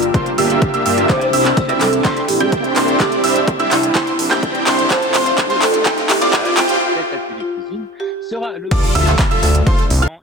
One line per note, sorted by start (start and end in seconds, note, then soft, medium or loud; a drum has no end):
0.00 0.10 G1 medium
0.00 1.06 G3 medium
0.00 1.06 D4 medium
0.00 1.05 F4 medium
0.00 1.08 G4 medium
0.00 1.06 A#4 medium
0.00 closed hi-hat soft
0.14 0.31 A#3 medium
0.14 0.31 D4 medium
0.14 0.31 F4 medium
0.14 0.31 G4 medium
0.14 0.31 C5 medium
0.14 0.31 C6 medium
0.14 kick loud
0.14 closed hi-hat medium
0.26 closed hi-hat soft
0.38 0.58 G1 loud
0.38 0.71 A#3 medium
0.38 0.71 D4 medium
0.38 0.71 F4 medium
0.38 0.71 G4 medium
0.38 1.05 G4 medium
0.38 0.71 E5 medium
0.38 0.71 E6 medium
0.38 open hi-hat loud
0.50 closed hi-hat soft
0.62 kick loud
0.62 closed hi-hat medium
0.74 0.83 A#3 medium
0.74 0.83 D4 medium
0.74 0.83 F4 medium
0.74 0.83 G4 medium
0.74 0.83 E5 loud
0.74 0.83 E6 loud
0.74 closed hi-hat soft
0.86 1.05 G2 medium
0.86 1.07 A#3 medium
0.86 1.07 D4 medium
0.86 1.07 F4 medium
0.86 1.07 G4 medium
0.86 1.07 E5 medium
0.86 1.07 E6 medium
0.86 open hi-hat medium
0.98 closed hi-hat soft
1.09 6.77 C4 medium
1.09 1.30 C4 medium
1.09 4.87 D4 medium
1.09 1.30 D4 medium
1.09 4.87 E4 medium
1.09 1.30 E4 medium
1.09 1.30 G4 medium
1.09 1.45 C5 medium
1.09 1.30 D5 medium
1.09 1.30 D6 medium
1.09 kick loud
1.09 clap soft
1.09 closed hi-hat medium
1.09 riser medium
1.21 closed hi-hat soft
1.33 1.53 C2 loud
1.33 1.50 C4 medium
1.33 1.50 D4 medium
1.33 1.50 E4 medium
1.33 1.50 G4 medium
1.33 1.50 E5 loud
1.33 1.50 E6 medium
1.33 open hi-hat loud
1.45 clap soft
1.45 closed hi-hat soft
1.57 kick loud
1.57 closed hi-hat medium
1.69 1.85 C4 medium
1.69 1.85 D4 medium
1.69 1.85 E4 medium
1.69 1.85 G4 medium
1.69 1.85 E5 medium
1.69 1.85 E6 medium
1.69 closed hi-hat soft
1.81 2.01 C2 medium
1.81 1.96 A4 medium
1.81 clap soft
1.81 open hi-hat medium
1.93 closed hi-hat soft
2.05 2.21 C4 medium
2.05 2.21 D4 medium
2.05 2.21 E4 medium
2.05 2.21 G4 medium
2.05 2.21 C5 medium
2.05 2.21 C6 medium
2.05 kick loud
2.05 clap medium
2.05 closed hi-hat medium
2.17 closed hi-hat soft
2.28 2.48 A#1 medium
2.28 2.36 G4 medium
2.28 open hi-hat loud
2.40 2.73 C4 medium
2.40 2.73 D4 medium
2.40 2.73 E4 medium
2.40 2.73 G4 medium
2.40 2.73 G5 medium
2.40 2.73 G6 medium
2.40 closed hi-hat soft
2.52 kick loud
2.52 closed hi-hat medium
2.64 closed hi-hat soft
2.76 2.96 C2 medium
2.76 2.96 C4 medium
2.76 2.96 D4 medium
2.76 2.96 E4 medium
2.76 2.96 G4 medium
2.76 2.96 C5 medium
2.76 2.96 C6 medium
2.76 clap medium
2.76 open hi-hat medium
2.88 closed hi-hat soft
3.00 3.21 C4 medium
3.00 3.21 D4 medium
3.00 3.21 E4 medium
3.00 3.21 G4 medium
3.00 3.15 G4 medium
3.00 3.21 D6 medium
3.00 kick loud
3.00 clap medium
3.00 closed hi-hat medium
3.12 closed hi-hat soft
3.24 3.44 C2 loud
3.24 3.40 C4 medium
3.24 3.40 D4 medium
3.24 3.40 E4 medium
3.24 3.40 G4 medium
3.24 3.40 E5 loud
3.24 3.40 E6 medium
3.24 open hi-hat loud
3.36 closed hi-hat soft
3.48 kick loud
3.48 closed hi-hat medium
3.59 3.76 C4 medium
3.59 3.76 D4 medium
3.59 3.76 E4 medium
3.59 3.76 G4 medium
3.59 3.76 E5 medium
3.59 3.76 E6 medium
3.59 closed hi-hat soft
3.71 3.91 C2 medium
3.71 4.07 E4 medium
3.71 clap medium
3.71 open hi-hat medium
3.83 closed hi-hat soft
3.95 4.11 C4 medium
3.95 4.11 D4 medium
3.95 4.11 E4 medium
3.95 4.11 G4 medium
3.95 4.11 C5 medium
3.95 4.11 C6 medium
3.95 kick loud
3.95 clap medium
3.95 closed hi-hat medium
4.07 closed hi-hat soft
4.19 4.39 A#1 medium
4.19 open hi-hat loud
4.31 4.64 C4 medium
4.31 4.64 D4 medium
4.31 4.64 E4 medium
4.31 4.64 G4 medium
4.31 4.64 G5 medium
4.31 4.64 G6 loud
4.31 clap medium
4.31 closed hi-hat soft
4.43 kick loud
4.43 closed hi-hat medium
4.55 closed hi-hat soft
4.67 4.86 C2 medium
4.67 4.87 C4 medium
4.67 4.87 D4 medium
4.67 4.87 E4 medium
4.67 4.87 G4 medium
4.67 4.87 C5 loud
4.67 4.87 C6 loud
4.67 clap medium
4.67 open hi-hat medium
4.79 closed hi-hat soft
4.90 6.79 A3 medium
4.90 5.11 C4 medium
4.90 6.79 F4 medium
4.90 5.11 F4 medium
4.90 5.11 A4 medium
4.90 5.26 C5 medium
4.90 5.11 A5 medium
4.90 kick loud
4.90 clap medium
4.90 closed hi-hat medium
5.02 closed hi-hat soft
5.14 5.34 F1 loud
5.14 5.31 C4 medium
5.14 5.31 F4 medium
5.14 5.31 C5 loud
5.14 5.30 C6 loud
5.14 clap medium
5.14 open hi-hat loud
5.26 closed hi-hat soft
5.38 kick loud
5.38 clap medium
5.38 closed hi-hat medium
5.50 5.66 C4 medium
5.50 5.66 F4 medium
5.50 5.66 C5 medium
5.50 5.66 C6 medium
5.50 closed hi-hat soft
5.62 5.82 F1 medium
5.62 5.77 A4 medium
5.62 clap medium
5.62 open hi-hat medium
5.74 closed hi-hat soft
5.86 6.02 C4 medium
5.86 6.02 F4 medium
5.86 6.02 G4 medium
5.86 6.02 G5 medium
5.86 kick loud
5.86 clap medium
5.86 closed hi-hat medium
5.98 closed hi-hat soft
6.09 6.29 C2 medium
6.09 6.24 G4 medium
6.09 clap medium
6.09 open hi-hat loud
6.21 6.54 C4 medium
6.21 6.54 F4 medium
6.21 6.54 D5 loud
6.21 6.54 D6 medium
6.21 closed hi-hat soft
6.33 kick loud
6.33 clap medium
6.33 closed hi-hat medium
6.45 6.53 F4 medium
6.45 closed hi-hat soft
6.57 6.77 F1 loud
6.57 6.77 C4 medium
6.57 6.65 F4 medium
6.57 6.77 F4 medium
6.57 6.77 G4 loud
6.57 6.77 G5 loud
6.57 clap medium
6.57 open hi-hat medium
6.69 closed hi-hat soft
7.40 7.55 F4 medium
8.00 8.67 G4 loud
8.71 10.08 A3 medium
8.71 10.08 D4 medium
8.71 10.08 F4 medium
8.71 8.92 F4 medium
8.71 8.92 A4 medium
8.71 8.92 D5 medium
8.71 8.92 D6 medium
8.71 kick loud
8.71 closed hi-hat medium
8.71 crash loud
8.71 impact medium
8.83 open hi-hat medium
8.95 9.15 D2 loud
8.95 9.11 F4 medium
8.95 9.11 A4 medium
8.95 9.11 E5 loud
8.95 9.11 E6 loud
8.95 open hi-hat loud
9.07 clap soft
9.07 closed hi-hat soft
9.19 kick loud
9.19 clap loud
9.19 closed hi-hat medium
9.31 9.47 F4 medium
9.31 9.47 A4 medium
9.31 9.47 E5 medium
9.31 9.47 E6 medium
9.31 closed hi-hat soft
9.43 9.63 D2 medium
9.43 open hi-hat loud
9.55 closed hi-hat soft
9.67 9.83 F4 medium
9.67 9.83 A4 medium
9.67 9.83 C5 medium
9.67 9.83 C6 medium
9.67 kick loud
9.67 closed hi-hat medium
9.79 closed hi-hat soft
9.90 10.08 C2 medium
9.90 open hi-hat loud
10.02 10.08 F4 medium
10.02 10.08 A4 medium
10.02 10.08 F5 loud
10.02 10.08 F6 medium
10.02 closed hi-hat soft